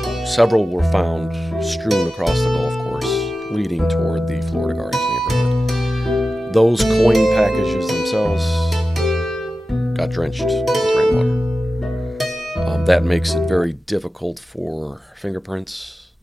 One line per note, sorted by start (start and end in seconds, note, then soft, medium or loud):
0.00 0.29 B1 medium
0.00 0.55 F#4 medium
0.06 0.64 F#4 soft
0.06 0.64 B4 soft
0.06 0.65 D#5 soft
0.79 1.75 E2 medium
0.79 1.50 E3 medium
1.51 2.11 E4 soft
1.51 2.11 F#4 soft
1.51 2.12 G4 soft
1.91 2.01 B4 medium
2.26 3.26 B1 medium
2.26 3.00 B2 soft
2.26 3.01 A4 medium
3.01 3.63 E4 soft
3.01 3.56 G4 medium
3.01 3.64 G4 soft
3.01 3.64 F#5 soft
3.79 4.76 E2 medium
3.79 4.52 E3 medium
4.53 5.13 B3 soft
4.53 5.14 E4 soft
4.53 5.14 G4 soft
4.93 5.29 B4 medium
5.28 6.26 B1 medium
5.28 6.02 B2 medium
5.28 5.40 A4 medium
5.69 6.83 G4 medium
6.04 6.64 B3 soft
6.04 6.64 E4 soft
6.04 6.65 G4 soft
6.78 7.74 A1 medium
6.78 7.50 A3 medium
6.78 7.14 A4 medium
7.15 7.89 C5 medium
7.52 8.11 C4 soft
7.52 8.10 G4 soft
7.52 8.10 A4 soft
7.89 8.72 B4 medium
8.25 9.18 E2 medium
8.25 8.95 E3 medium
8.72 8.79 A4 medium
8.96 9.46 G4 medium
8.96 9.54 G4 soft
8.96 9.54 A4 soft
8.96 9.55 C5 soft
9.69 10.61 B1 medium
9.69 10.37 B3 medium
10.39 10.96 E4 soft
10.39 10.97 G4 soft
10.39 10.97 B4 soft
10.67 10.74 B4 medium
10.75 11.08 A4 medium
11.10 12.06 B1 medium
11.10 11.80 B3 medium
11.82 12.41 F#4 soft
11.82 12.41 B4 soft
11.82 12.41 D#5 soft
12.20 12.54 D#5 medium
12.55 13.52 E2 medium
12.55 13.27 E3 medium
13.28 13.64 E4 soft
13.28 13.64 F#4 soft
13.28 13.64 G4 soft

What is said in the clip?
several were found strewn across the golf course leading toward the Florida Gardens neighborhood. Those coin packages themselves got drenched with rainwater. Um, that makes it very difficult for fingerprints.